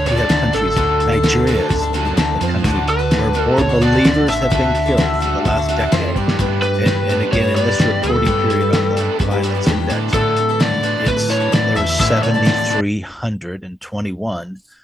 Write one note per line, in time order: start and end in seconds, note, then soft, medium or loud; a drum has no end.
0.00 0.23 D2 medium
0.05 0.28 D3 medium
0.05 0.18 F#3 soft
0.05 0.18 A3 soft
0.05 0.17 D4 medium
0.05 0.28 F#4 medium
0.05 0.16 A4 medium
0.05 0.55 D5 medium
0.05 closed hi-hat medium
0.17 0.29 A3 soft
0.17 0.29 D4 soft
0.17 0.29 A4 soft
0.29 0.50 D2 medium
0.29 0.53 D3 medium
0.29 0.51 F#3 medium
0.29 0.52 A3 medium
0.29 0.53 D4 medium
0.29 0.53 A4 medium
0.29 snare loud
0.29 closed hi-hat medium
0.52 0.73 A1 medium
0.52 0.74 D3 medium
0.52 0.76 F#3 soft
0.52 0.76 A3 medium
0.52 0.76 D4 medium
0.52 2.38 A4 medium
0.52 0.76 A4 medium
0.52 closed hi-hat medium
0.76 1.58 D2 medium
0.76 1.12 D3 medium
0.76 1.12 F#3 medium
0.76 1.12 A3 medium
0.76 1.11 D4 medium
0.76 0.99 F#4 medium
0.76 1.11 A4 medium
0.76 kick loud
0.76 closed hi-hat medium
1.00 1.21 D3 medium
1.00 1.21 D4 medium
1.00 closed hi-hat medium
1.12 1.23 A3 soft
1.12 1.23 D4 soft
1.12 1.23 A4 medium
1.23 1.47 D3 medium
1.23 1.46 F#3 medium
1.23 1.47 A3 medium
1.23 1.47 D4 medium
1.23 1.47 A4 medium
1.23 snare medium
1.23 closed hi-hat medium
1.46 1.69 D3 medium
1.46 1.68 F#3 medium
1.46 1.69 A3 medium
1.46 1.69 D4 medium
1.46 1.69 F#4 medium
1.46 1.70 A4 medium
1.46 closed hi-hat medium
1.69 2.12 D2 medium
1.69 1.92 D3 medium
1.69 1.82 F#3 medium
1.69 1.82 A3 medium
1.69 1.81 D4 medium
1.69 1.80 A4 medium
1.69 kick medium
1.69 closed hi-hat medium
1.81 1.93 A3 soft
1.81 1.93 D4 medium
1.81 1.94 A4 medium
1.93 2.16 D3 medium
1.93 2.05 F#3 medium
1.93 2.06 A3 medium
1.93 2.05 D4 medium
1.93 2.17 F#4 medium
1.93 2.04 A4 medium
1.93 closed hi-hat medium
2.05 2.17 A3 soft
2.05 2.17 D4 medium
2.05 2.17 A4 medium
2.17 2.38 D2 medium
2.17 2.40 D3 medium
2.17 2.41 F#3 medium
2.17 2.41 A3 medium
2.17 2.41 D4 medium
2.17 2.41 A4 medium
2.17 snare medium
2.17 closed hi-hat medium
2.40 2.61 F2 medium
2.40 2.64 F3 medium
2.40 2.65 C4 medium
2.40 2.65 F4 medium
2.40 2.65 C5 medium
2.40 closed hi-hat medium
2.64 3.46 D2 medium
2.64 2.99 D3 medium
2.64 3.00 A3 medium
2.64 2.99 D4 medium
2.64 2.99 F#4 medium
2.64 2.98 A4 medium
2.64 kick loud
2.64 closed hi-hat medium
2.87 3.09 D3 medium
2.87 3.09 D4 medium
2.87 3.43 B4 medium
2.87 closed hi-hat soft
2.99 3.11 D4 soft
2.99 3.11 F#4 soft
2.99 3.11 A4 medium
3.11 3.35 D3 medium
3.11 3.32 A3 medium
3.11 3.33 D4 medium
3.11 3.33 F#4 medium
3.11 3.34 A4 medium
3.11 snare medium
3.11 closed hi-hat medium
3.33 3.57 D3 medium
3.33 3.56 A3 medium
3.33 3.56 D4 medium
3.33 3.57 F#4 medium
3.33 3.58 A4 medium
3.33 closed hi-hat medium
3.43 3.61 A4 medium
3.57 3.99 D2 medium
3.57 3.80 D3 medium
3.57 3.69 A3 soft
3.57 3.69 D4 medium
3.57 3.68 F#4 soft
3.57 3.68 A4 soft
3.57 3.81 C#5 medium
3.57 kick medium
3.57 closed hi-hat medium
3.69 3.81 D4 soft
3.69 3.81 F#4 soft
3.69 3.81 A4 soft
3.81 4.03 D3 medium
3.81 3.93 A3 medium
3.81 3.93 D4 soft
3.81 3.93 F#4 medium
3.81 3.91 A4 medium
3.81 4.26 D5 medium
3.81 closed hi-hat medium
3.93 4.04 D4 soft
3.93 4.04 F#4 soft
3.93 4.04 A4 soft
4.04 4.25 D2 medium
4.04 4.28 D3 medium
4.04 4.26 A3 medium
4.04 4.26 D4 medium
4.04 4.27 F#4 medium
4.04 4.28 A4 medium
4.04 snare loud
4.04 closed hi-hat medium
4.27 4.49 A1 medium
4.27 4.49 D3 medium
4.27 4.49 A3 medium
4.27 4.50 D4 soft
4.27 4.50 F#4 soft
4.27 4.51 A4 medium
4.27 6.12 E5 medium
4.27 closed hi-hat medium
4.50 5.34 D2 medium
4.50 4.86 D3 medium
4.50 4.86 A3 medium
4.50 4.86 D4 medium
4.50 4.86 F#4 medium
4.50 4.85 A4 medium
4.50 kick loud
4.50 closed hi-hat medium
4.75 4.97 D3 medium
4.75 4.97 D4 medium
4.75 closed hi-hat medium
4.86 4.97 D4 soft
4.86 4.97 F#4 medium
4.86 4.97 A4 medium
4.97 5.21 D3 medium
4.97 5.19 A3 medium
4.97 5.20 D4 medium
4.97 5.20 F#4 medium
4.97 5.21 A4 medium
4.97 snare medium
4.97 closed hi-hat medium
5.20 5.45 D3 medium
5.20 5.44 A3 medium
5.20 5.45 D4 medium
5.20 5.45 F#4 medium
5.20 5.46 A4 medium
5.20 closed hi-hat medium
5.45 5.86 D2 medium
5.45 5.67 D3 medium
5.45 5.57 A3 medium
5.45 5.57 D4 medium
5.45 5.56 F#4 medium
5.45 5.55 A4 medium
5.45 kick medium
5.45 closed hi-hat medium
5.57 5.67 D4 soft
5.57 5.68 F#4 soft
5.57 5.69 A4 medium
5.68 5.91 D3 medium
5.68 5.80 A3 medium
5.68 5.80 D4 medium
5.68 5.79 F#4 medium
5.68 5.79 A4 medium
5.68 closed hi-hat medium
5.80 5.91 D4 soft
5.80 5.92 F#4 soft
5.80 5.92 A4 medium
5.92 6.13 F2 medium
5.92 6.15 F3 medium
5.92 6.16 C4 medium
5.92 6.16 F4 medium
5.92 6.16 C5 medium
5.92 snare loud
5.92 closed hi-hat medium
6.16 6.36 G2 medium
6.16 6.38 G3 medium
6.16 6.38 D4 medium
6.16 6.39 G4 medium
6.16 6.40 D5 medium
6.16 kick soft
6.28 snare medium
6.39 7.21 G2 medium
6.39 6.74 G3 medium
6.39 6.75 A3 medium
6.39 6.62 B3 medium
6.39 6.75 D4 medium
6.39 6.74 G4 medium
6.39 6.73 B4 medium
6.39 kick loud
6.39 closed hi-hat medium
6.62 6.83 G3 medium
6.62 6.84 D4 medium
6.62 7.29 B4 medium
6.62 closed hi-hat soft
6.74 6.86 D4 soft
6.74 6.86 G4 soft
6.74 6.86 B4 medium
6.86 7.10 G3 medium
6.86 7.09 A3 medium
6.86 7.09 D4 medium
6.86 7.10 G4 medium
6.86 7.10 B4 medium
6.86 snare medium
6.86 closed hi-hat medium
7.09 7.31 G3 medium
7.09 7.31 A3 soft
7.09 7.32 B3 medium
7.09 7.32 D4 medium
7.09 7.33 G4 medium
7.09 7.33 B4 medium
7.09 closed hi-hat medium
7.32 7.74 G2 medium
7.32 7.54 G3 medium
7.32 7.44 A3 soft
7.32 7.44 D4 soft
7.32 7.43 G4 medium
7.32 7.42 B4 medium
7.32 7.54 C#5 medium
7.32 kick medium
7.32 closed hi-hat medium
7.44 7.56 D4 soft
7.44 7.56 G4 soft
7.44 7.56 B4 medium
7.56 7.78 G3 medium
7.56 7.68 A3 soft
7.56 7.79 B3 medium
7.56 7.68 D4 medium
7.56 7.67 G4 medium
7.56 7.66 B4 medium
7.56 8.04 D5 medium
7.56 closed hi-hat medium
7.67 7.79 D4 soft
7.67 7.79 G4 soft
7.67 7.79 B4 medium
7.79 8.00 G2 medium
7.79 8.03 G3 medium
7.79 8.01 A3 medium
7.79 8.02 D4 medium
7.79 8.03 G4 medium
7.79 8.03 B4 medium
7.79 snare loud
7.79 closed hi-hat medium
8.02 8.23 D2 medium
8.02 8.24 G3 medium
8.02 8.24 A3 medium
8.02 8.24 D4 medium
8.02 8.25 G4 medium
8.02 9.23 A4 medium
8.02 8.26 B4 medium
8.02 closed hi-hat medium
8.25 9.08 G2 medium
8.25 8.61 G3 medium
8.25 8.61 A3 medium
8.25 8.49 B3 medium
8.25 8.61 D4 medium
8.25 8.60 G4 medium
8.25 8.59 B4 medium
8.25 kick medium
8.25 closed hi-hat medium
8.49 8.71 G3 medium
8.49 8.71 D4 medium
8.49 closed hi-hat medium
8.61 8.72 D4 soft
8.61 8.73 G4 soft
8.61 8.73 B4 medium
8.73 8.96 G3 medium
8.73 8.95 A3 medium
8.73 8.96 D4 medium
8.73 8.96 G4 medium
8.73 8.97 B4 medium
8.73 snare medium
8.73 closed hi-hat medium
8.96 9.18 G3 medium
8.96 9.18 A3 medium
8.96 9.19 B3 medium
8.96 9.18 D4 medium
8.96 9.19 G4 medium
8.96 9.20 B4 medium
8.96 closed hi-hat medium
9.19 9.61 G2 medium
9.19 9.41 G3 medium
9.19 9.31 A3 medium
9.19 9.31 D4 medium
9.19 9.31 G4 medium
9.19 9.30 B4 medium
9.19 kick medium
9.19 closed hi-hat medium
9.23 9.86 G4 medium
9.31 9.42 D4 soft
9.31 9.43 G4 medium
9.31 9.43 B4 medium
9.42 9.65 G3 medium
9.42 9.54 A3 medium
9.42 9.65 B3 medium
9.42 9.55 D4 medium
9.42 9.55 G4 medium
9.42 9.54 B4 medium
9.42 closed hi-hat medium
9.55 9.66 D4 soft
9.55 9.67 G4 medium
9.55 9.66 B4 medium
9.66 9.87 E2 medium
9.66 9.90 G3 medium
9.66 9.89 A3 medium
9.66 9.90 D4 medium
9.66 9.91 G4 medium
9.66 9.91 B4 medium
9.66 snare loud
9.66 closed hi-hat medium
9.89 10.11 A2 medium
9.89 10.12 D3 medium
9.89 10.13 E3 medium
9.89 10.13 A3 medium
9.89 10.12 D4 medium
9.89 10.13 E4 medium
9.89 10.14 A4 medium
9.89 closed hi-hat medium
10.13 10.95 A2 medium
10.13 10.48 A2 medium
10.13 10.48 D3 medium
10.13 10.49 E3 medium
10.13 10.49 A3 medium
10.13 10.36 D4 medium
10.13 10.48 E4 medium
10.13 10.62 A4 medium
10.13 10.48 A4 medium
10.13 kick loud
10.13 closed hi-hat medium
10.36 10.57 A2 medium
10.36 10.57 D3 medium
10.36 closed hi-hat medium
10.49 10.59 E3 soft
10.49 10.59 A3 soft
10.49 10.59 E4 soft
10.49 10.59 A4 medium
10.60 10.83 A2 medium
10.60 10.83 D3 medium
10.60 10.82 E3 medium
10.60 10.82 A3 medium
10.60 10.83 E4 medium
10.60 10.83 A4 medium
10.60 11.08 D5 medium
10.60 snare medium
10.60 closed hi-hat medium
10.82 11.05 A2 medium
10.82 11.05 D3 medium
10.82 11.04 E3 medium
10.82 11.04 A3 medium
10.82 11.05 D4 medium
10.82 11.05 E4 medium
10.82 11.06 A4 medium
10.82 closed hi-hat medium
11.05 11.27 A2 medium
11.05 11.47 A2 medium
11.05 11.27 D3 medium
11.05 11.17 E3 medium
11.05 11.17 A3 medium
11.05 11.16 E4 medium
11.05 11.15 A4 medium
11.05 11.31 B4 medium
11.05 kick medium
11.05 closed hi-hat medium
11.16 11.26 E3 soft
11.16 11.27 A3 soft
11.16 11.28 E4 soft
11.16 11.28 A4 medium
11.28 11.51 A2 medium
11.28 11.52 D3 medium
11.28 11.40 E3 medium
11.28 11.40 A3 medium
11.28 11.52 D4 medium
11.28 11.39 E4 medium
11.28 11.39 A4 medium
11.28 11.52 C#5 medium
11.28 closed hi-hat soft
11.40 11.51 E3 soft
11.40 11.52 A3 soft
11.40 11.52 E4 soft
11.40 11.52 A4 soft
11.52 11.76 A2 medium
11.52 11.74 A2 medium
11.52 11.76 D3 medium
11.52 11.74 E3 medium
11.52 11.74 A3 medium
11.52 11.75 E4 medium
11.52 11.75 A4 medium
11.52 11.75 D5 medium
11.52 snare loud
11.52 closed hi-hat medium
11.75 11.97 E2 medium
11.75 11.98 A2 medium
11.75 11.98 D3 medium
11.75 11.98 E3 medium
11.75 11.98 A3 medium
11.75 11.99 E4 medium
11.75 11.99 A4 medium
11.75 11.99 E5 medium
11.75 closed hi-hat medium
11.99 12.34 A2 medium
11.99 12.81 A2 medium
11.99 12.35 D3 medium
11.99 12.35 E3 medium
11.99 12.34 A3 medium
11.99 12.22 D4 medium
11.99 12.34 E4 medium
11.99 12.33 A4 medium
11.99 12.22 E5 medium
11.99 kick medium
11.99 closed hi-hat medium
12.23 12.44 A2 medium
12.23 12.44 D3 medium
12.23 12.81 D5 medium
12.23 closed hi-hat medium
12.34 12.44 E3 soft
12.34 12.45 A3 soft
12.34 12.45 E4 soft
12.34 12.45 A4 medium
12.45 12.69 A2 medium
12.45 12.69 D3 medium
12.45 12.67 E3 medium
12.45 12.68 A3 medium
12.45 12.69 E4 medium
12.45 12.70 A4 medium
12.45 snare medium
12.45 closed hi-hat medium
12.69 12.81 A2 medium
12.69 12.81 D3 medium
12.69 12.81 E3 medium
12.69 12.81 A3 medium
12.69 12.81 D4 medium
12.69 12.81 E4 medium
12.69 12.81 A4 medium
12.69 closed hi-hat medium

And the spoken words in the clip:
We have countries, Nigeria is, you know, the country mm. where more believers have been killed for the last decade. And, and again, in this reporting period on the violence index, it's there was 7,321,